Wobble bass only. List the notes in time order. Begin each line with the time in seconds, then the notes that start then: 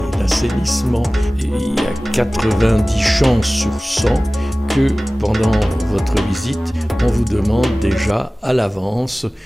Already playing: E2
0.31 C#2
1.04 C#2
1.59 C#2
2.69 C#2
3.97 C#2
4.52 C#2
5.62 E2
6.71 D#2
6.90 C#2
7.45 C#2